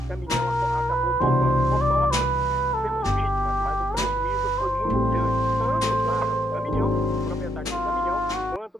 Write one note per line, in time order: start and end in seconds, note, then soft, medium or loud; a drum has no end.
0.00 0.25 B1 medium
0.00 1.21 F3 soft
0.00 1.19 G3 soft
0.00 1.22 B3 soft
0.00 1.21 C#4 soft
0.00 1.22 D#4 soft
0.00 1.22 F4 soft
0.00 0.12 G4 medium
0.00 1.22 G4 soft
0.28 1.17 B1 medium
0.28 0.91 A#4 medium
0.28 brush sweep soft
0.28 snare soft
0.28 hi-hat pedal soft
0.90 1.22 B4 medium
1.20 3.01 C2 medium
1.20 4.88 B2 soft
1.20 4.83 E3 soft
1.20 4.88 G3 soft
1.20 4.89 D4 soft
1.20 1.83 C5 medium
1.20 4.89 F#5 medium
1.20 brush sweep soft
1.81 2.13 D5 medium
2.11 2.75 B4 medium
2.11 brush sweep soft
2.11 snare soft
2.11 hi-hat pedal soft
2.74 3.05 A4 medium
3.03 4.85 G1 medium
3.03 3.98 G4 medium
3.03 brush sweep soft
3.03 snare soft
3.97 4.60 B4 medium
3.97 brush sweep soft
3.97 snare soft
3.97 hi-hat pedal soft
4.58 7.35 C5 medium
4.85 6.71 E3 soft
4.85 6.72 A3 soft
4.89 6.70 A1 medium
4.89 6.74 G3 soft
4.89 brush sweep soft
4.93 6.73 C4 soft
4.93 6.77 G4 soft
5.81 6.25 A4 soft
5.81 brush sweep soft
5.81 snare soft
5.81 hi-hat pedal soft
6.06 6.44 B4 soft
6.27 6.56 C5 soft
6.52 6.83 D5 soft
6.68 8.56 D#3 soft
6.68 8.56 G#3 soft
6.73 8.54 G#1 medium
6.73 8.56 C4 soft
6.73 8.56 D4 soft
6.73 brush sweep soft
6.79 8.56 F#3 soft
7.65 brush sweep soft
7.65 snare soft
7.65 hi-hat pedal soft
7.72 8.36 F4 medium
8.29 snare soft
8.34 8.56 F#4 medium